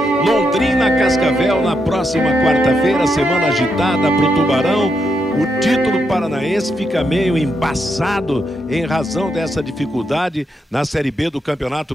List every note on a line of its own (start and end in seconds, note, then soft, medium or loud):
0.00 0.53 A2 medium
0.00 0.59 C4 medium
0.00 0.60 D4 loud
0.00 0.17 F4 medium
0.00 0.04 G4 medium
0.00 0.59 A4 medium
0.00 0.31 C5 medium
0.04 0.25 G4 medium
0.17 0.38 F4 medium
0.31 0.52 C5 medium
0.46 0.58 F4 medium
0.58 2.11 C2 medium
0.58 1.65 C4 loud
0.71 0.91 E4 medium
0.85 1.05 B4 medium
0.98 1.18 G4 medium
1.11 1.31 E4 medium
1.25 1.45 B3 medium
1.37 1.58 G4 medium
1.50 1.63 A4 medium
1.62 1.89 A3 loud
1.62 1.83 G4 medium
1.76 1.97 E4 medium
1.88 2.09 B4 medium
2.02 2.15 E4 medium
2.14 3.69 D2 medium
2.14 2.95 C4 loud
2.28 2.49 D4 medium
2.41 2.62 A4 medium
2.54 2.75 F4 medium
2.67 2.88 D4 medium
2.80 3.01 A3 medium
2.93 3.20 D4 loud
2.93 3.14 F4 medium
3.07 3.20 G4 medium
3.19 3.61 F4 loud
3.19 3.41 F4 medium
3.32 3.54 D4 medium
3.46 3.67 A4 medium
3.59 3.72 D4 medium
3.59 3.74 E4 loud
3.71 5.27 G2 medium
3.71 4.54 D4 loud
3.86 4.07 B3 medium
3.98 4.20 G4 medium
4.11 4.33 D4 medium
4.24 4.46 B3 medium
4.37 4.59 G3 medium
4.51 4.81 C4 loud
4.51 4.73 D4 medium
4.64 4.78 E4 medium
4.77 4.99 D4 medium
4.77 5.33 D4 loud
4.91 5.12 B3 medium
5.05 5.26 G4 medium
5.18 5.31 B3 medium
5.30 6.94 A2 medium
5.30 6.13 C4 loud
5.45 5.66 C4 medium
5.57 5.79 G4 medium
5.70 5.93 F4 medium
5.84 6.07 C4 medium
5.98 6.21 G3 soft
6.12 6.99 A3 medium
6.12 6.35 F4 medium
6.27 6.41 G4 soft
6.40 6.63 F4 medium
6.53 6.77 C4 medium
6.68 6.92 G4 medium
6.83 6.98 C4 medium
6.98 8.66 C2 medium
6.98 7.58 F3 loud
7.13 7.36 B3 medium
7.28 7.51 G4 medium
7.43 7.66 B3 medium
7.56 8.14 E3 medium
7.56 7.80 G3 medium
7.71 7.94 G2 soft
7.86 8.09 G4 soft
8.00 8.14 A4 soft
8.15 8.37 G4 soft
8.28 8.51 B3 soft
8.42 8.65 G4 soft
8.56 8.70 B3 soft
8.70 10.19 D2 medium
8.88 9.18 A2 soft
8.98 9.54 C4 medium
9.06 9.36 A3 soft
9.25 9.54 D4 soft
9.43 9.72 F4 soft
9.52 9.81 B3 medium
9.60 9.89 D4 soft
9.77 10.19 A3 medium
9.77 10.07 F4 soft
9.97 10.19 D4 soft
10.13 10.19 A3 soft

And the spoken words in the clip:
Londrina Cascavel na próxima quarta-feira, semana agitada para o Tubarão o título paranaense fica meio embaçado em razão dessa dificuldade na Série B do Campeonato